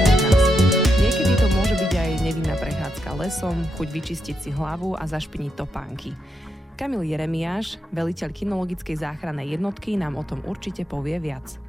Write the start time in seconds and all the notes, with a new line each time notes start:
Already playing: C#3 F#3 A3 F#4
0.05 F#1 A4 F#5, closed hi-hat
0.19 closed hi-hat
0.32 F#1 C#5, kick, closed hi-hat
0.45 closed hi-hat
0.59 F#2, closed hi-hat
0.72 C#5, closed hi-hat
0.85 C#5, kick, snare, closed hi-hat
0.98 F#1, closed hi-hat
1.12 closed hi-hat
1.25 F#2 B4, closed hi-hat
1.38 C#5, kick, closed hi-hat
1.51 F#1, closed hi-hat
1.64 F#1 E5, closed hi-hat
1.78 C#5, closed hi-hat
1.91 F#1 F#5, kick, snare, closed hi-hat
2.05 closed hi-hat
2.18 F#1, closed hi-hat
2.31 closed hi-hat
2.44 F#1 C#3 F#3 G#3 C#5 E5, kick, closed hi-hat
2.58 closed hi-hat
2.71 F#2 C#5 E5, closed hi-hat
2.84 closed hi-hat
2.97 B4, kick, snare, closed hi-hat
3.11 F#1, closed hi-hat
3.24 F#5, closed hi-hat
3.37 F#2, closed hi-hat
3.50 C#5, kick, closed hi-hat
3.64 F#1, closed hi-hat
3.77 F#1 E5, closed hi-hat
3.90 closed hi-hat
4.03 F#1 C#5, kick, snare, closed hi-hat
4.17 closed hi-hat
4.30 F#1 A4 F#5, closed hi-hat
4.43 closed hi-hat
4.56 F#1 F#3 A3 C#5, kick, closed hi-hat
4.70 closed hi-hat
4.83 F#2, closed hi-hat
4.97 C#5, closed hi-hat
5.09 C#5, kick, snare, closed hi-hat
5.23 F#1, closed hi-hat
5.36 F#5, closed hi-hat
5.49 F#2 B4, closed hi-hat
5.63 C#5, kick, closed hi-hat
5.76 F#1, closed hi-hat
5.89 F#1, closed hi-hat
6.03 C#5, closed hi-hat
6.16 F#1, kick, snare, closed hi-hat
6.29 closed hi-hat
6.43 F#1, open hi-hat
6.56 closed hi-hat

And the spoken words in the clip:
od nás. Niekedy to môže byť aj nevinná prechádzka lesom, chuť vyčistiť si hlavu a zašpiniť topánky. Kamil Jeremiáš, veliteľ kinologickej záchrannej jednotky, nám o tom určite povie viac.